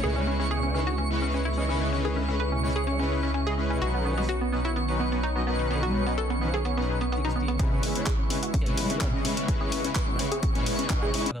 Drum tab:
HH |x--xx--xxx-xx--x|x--xx--xxx-xx--x|x--xx--xxx-xx--x|xx-xxx-xxx-xxx-x|
CP |----------------|----------------|----------------|----------------|
BD |----------------|----------------|----------------|----------------|

HH |x-oxx-oxxxoxx-ox|x-oxx-oxxxoxx-ox|
CP |----x-------x---|----x-------x---|
BD |o---o---o---o---|o---o---o---o---|